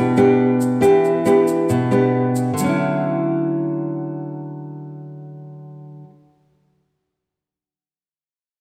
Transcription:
Already playing: nylon-string guitar B2 B3 D4 G4
0.17 nylon-string guitar B3 D4 G4, shaker
0.61 shaker
0.81 nylon-string guitar E3 B3 D4 G4, shaker
1.04 shaker
1.25 nylon-string guitar B3 D4 G4, shaker
1.47 shaker
1.69 nylon-string guitar B2, shaker
1.91 nylon-string guitar B3 D4 G4, shaker
2.36 shaker
2.53 nylon-string guitar D3
2.58 nylon-string guitar F#3, shaker
2.64 nylon-string guitar C#4
2.69 nylon-string guitar E4

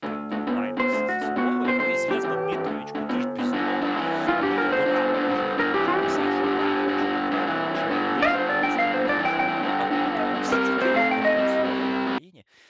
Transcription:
0.03 overdriven electric guitar D3 A3
0.32 overdriven electric guitar D3 A3
0.47 overdriven electric guitar D3 B3
0.77 overdriven electric guitar D3 B3, electric slide guitar C5
0.93 overdriven electric guitar D3 A3
1.09 electric slide guitar F#4
1.22 overdriven electric guitar D3 A3
1.36 overdriven electric guitar D3 B3, electric slide guitar F#4
1.65 overdriven electric guitar D3 B3, electric slide guitar C5
1.79 overdriven electric guitar G2 D3, electric slide guitar C5
2.08 overdriven electric guitar G2 D3, electric slide guitar G4
2.23 overdriven electric guitar G2 E3
2.52 overdriven electric guitar G2 E3
2.66 overdriven electric guitar D3 A3
2.95 overdriven electric guitar D3 A3
3.09 overdriven electric guitar D3 B3
3.39 overdriven electric guitar D3 B3
3.53 overdriven electric guitar G2 D3
3.82 overdriven electric guitar G2 D3
3.96 overdriven electric guitar G2 E3
4.26 overdriven electric guitar G2 E3, electric slide guitar F4
4.41 overdriven electric guitar G2 D3, electric slide guitar G4
4.58 electric slide guitar A#4
4.69 overdriven electric guitar G2 D3, electric slide guitar C5
4.85 overdriven electric guitar G2 D3
5.13 overdriven electric guitar G2 D3
5.29 overdriven electric guitar G2 D3
5.57 overdriven electric guitar G2 D3, electric slide guitar A#4
5.73 overdriven electric guitar G2 E3, electric slide guitar G4
5.88 electric slide guitar G4
6.01 overdriven electric guitar G2 E3
6.16 overdriven electric guitar G2 D3
6.43 overdriven electric guitar G2 D3
6.59 overdriven electric guitar G2 D3
6.88 overdriven electric guitar G2 D3
7.01 overdriven electric guitar G2 D3
7.31 overdriven electric guitar G2 D3
7.46 overdriven electric guitar G2 E3
7.74 overdriven electric guitar G2 E3
7.89 overdriven electric guitar G2 D3
8.18 overdriven electric guitar G2 D3
8.22 electric slide guitar F5
8.33 overdriven electric guitar G2 D3, electric slide guitar C5
8.49 electric slide guitar D5
8.62 overdriven electric guitar G2 D3, electric slide guitar G5
8.76 overdriven electric guitar G2 D3, electric slide guitar F5
8.94 electric slide guitar C5
9.04 overdriven electric guitar G2 D3
9.09 electric slide guitar D5
9.19 overdriven electric guitar G2 E3
9.25 electric slide guitar G5
9.39 electric slide guitar G5
9.47 overdriven electric guitar G2 E3
9.62 overdriven electric guitar G2 D3
9.90 overdriven electric guitar G2 D3
10.06 overdriven electric guitar G2 D3
10.34 overdriven electric guitar G2 D3
10.49 overdriven electric guitar C3 G3, electric slide guitar A#4
10.78 overdriven electric guitar C3 G3, electric slide guitar C5
10.92 overdriven electric guitar C3 A3, electric slide guitar F5
11.11 electric slide guitar G5
11.21 overdriven electric guitar C3 A3, electric slide guitar D#5
11.36 overdriven electric guitar C3 G3
11.64 overdriven electric guitar C3 G3
11.80 overdriven electric guitar C3 G3
12.07 overdriven electric guitar C3 G3

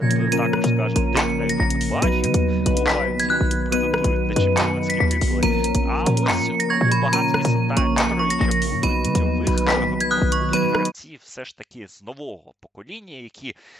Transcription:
Already playing: ambient pad C#3 F3 A#3, synth keys F3 A#3 C#4 A#4, downlifter
0.00 808-style bass A#2
0.11 closed hi-hat
0.31 synth keys F3 A#3 C#4 A#4, synth bell D#7, closed hi-hat
0.53 cross-stick
0.63 808-style bass A#2, synth keys F3 A#3 C#4 A#4, closed hi-hat
0.95 808-style bass A#1, synth keys F3 A#3 C#4 A#4, closed hi-hat
1.17 synth bell C#7, clap, closed hi-hat
1.38 synth keys F3 A#3 C#4 A#4
1.49 synth bell A#6, closed hi-hat
1.60 808-style bass A#1, synth bell A#6
1.70 closed hi-hat
1.81 open hi-hat
1.92 808-style bass A#2
2.02 808-style bass B1, ambient pad D#3 F#3 B3, synth keys F#3 B3 D#4 B4, synth bell D#7, closed hi-hat
2.23 808-style bass D#3, closed hi-hat
2.34 808-style bass D#2, closed hi-hat
2.65 808-style bass B1, synth keys F#3 B3 D#4 B4, closed hi-hat
2.77 closed hi-hat
2.87 synth bell B6, clap
3.20 synth bell G#6, closed hi-hat
3.30 synth bell F#6
3.41 808-style bass B1
3.51 closed hi-hat
3.72 synth keys F#3 B3 D#4 B4, synth bell D#7, closed hi-hat
3.94 cross-stick
4.03 808-style bass B1, synth keys F#3 B3 D#4 B4, closed hi-hat
4.26 808-style bass A#1
4.36 808-style bass F#2, synth keys F#3 B3 D#4 B4, closed hi-hat
4.57 synth bell C#7, clap, closed hi-hat
4.78 synth keys F#3 B3 D#4 B4
4.89 synth bell B6, closed hi-hat
5.00 808-style bass D#2, synth bell B6
5.11 closed hi-hat
5.21 808-style bass B1, open hi-hat
5.42 808-style bass A#1, ambient pad C#3 F3 A#3, synth keys F3 A#3 C#4 A#4, synth bell A#5 D#7, closed hi-hat
5.64 closed hi-hat
5.75 808-style bass A#1, closed hi-hat
6.06 808-style bass A#2, synth keys F3 A#3 C#4 A#4, closed hi-hat
6.17 closed hi-hat
6.28 808-style bass F2, synth bell C#7, clap
6.38 808-style bass A#2
6.60 synth bell A#6, closed hi-hat
6.70 synth bell C#6 G#6
6.81 808-style bass A#2
6.91 synth bell B5, closed hi-hat
7.12 synth keys F3 A#3 C#4 A#4, synth bell A#5 D#7, closed hi-hat
7.34 cross-stick
7.44 808-style bass A#2, synth keys F3 A#3 C#4 A#4, closed hi-hat
7.76 808-style bass A#1, synth keys F3 A#3 C#4 A#4, synth bell C#6, closed hi-hat
7.98 synth bell C#7, clap, closed hi-hat
8.19 synth keys F3 A#3 C#4 A#4, synth bell C#6
8.30 synth bell A#6, closed hi-hat
8.41 808-style bass A#1, synth bell A#6
8.51 closed hi-hat
8.62 open hi-hat
8.72 808-style bass A#2
8.82 808-style bass B1, ambient pad D#3 F#3 B3, synth keys F#3 B3 D#4 B4, synth bell B5 D#7, closed hi-hat
9.04 808-style bass D#3, closed hi-hat
9.15 808-style bass D#2, closed hi-hat
9.46 808-style bass B1, synth keys F#3 B3 D#4 B4, closed hi-hat
9.58 closed hi-hat
9.68 synth bell B6, clap
10.00 synth bell G#6, closed hi-hat
10.11 synth bell D#6 F#6
10.21 808-style bass B1
10.32 synth bell C#6, closed hi-hat
10.53 synth keys F#3 B3 D#4 B4, synth bell B5 D#7, closed hi-hat
10.75 cross-stick
10.84 synth keys F#3 B3 D#4 B4, closed hi-hat

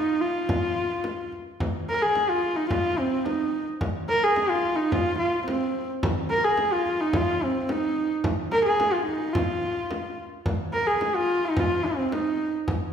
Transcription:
Already playing: horsehead fiddle D#4
0.21 horsehead fiddle F4
0.49 frame drum
0.76 frame drum
1.04 frame drum
1.32 frame drum
1.60 frame drum
1.89 horsehead fiddle A#4
2.02 horsehead fiddle G#4, frame drum
2.15 frame drum
2.30 horsehead fiddle F4
2.43 frame drum
2.56 horsehead fiddle D#4
2.71 horsehead fiddle F4, frame drum
2.99 horsehead fiddle C4
3.12 frame drum
3.25 horsehead fiddle D#4, frame drum
3.81 frame drum
4.09 horsehead fiddle A#4
4.22 horsehead fiddle G#4, frame drum
4.36 frame drum
4.50 horsehead fiddle F4
4.64 frame drum
4.76 horsehead fiddle D#4
4.92 horsehead fiddle F4, frame drum
5.19 horsehead fiddle F4
5.34 frame drum
5.47 horsehead fiddle C4, frame drum
6.03 frame drum
6.30 horsehead fiddle A#4
6.44 horsehead fiddle G#4, frame drum
6.57 frame drum
6.73 horsehead fiddle F4
6.86 frame drum
7.01 horsehead fiddle D#4
7.13 horsehead fiddle F4, frame drum
7.43 horsehead fiddle C4
7.55 frame drum
7.69 horsehead fiddle D#4, frame drum
8.24 frame drum
8.52 horsehead fiddle A#4, frame drum
8.66 horsehead fiddle G#4, frame drum
8.80 frame drum
8.93 horsehead fiddle F4
9.06 horsehead fiddle D#4, frame drum
9.33 horsehead fiddle F4, frame drum
9.77 frame drum
9.91 frame drum
10.46 frame drum
10.73 horsehead fiddle A#4
10.87 horsehead fiddle G#4, frame drum
11.01 frame drum
11.16 horsehead fiddle F4
11.45 horsehead fiddle D#4
11.57 horsehead fiddle F4, frame drum
11.86 horsehead fiddle C4
11.99 frame drum
12.12 horsehead fiddle D#4, frame drum
12.68 frame drum

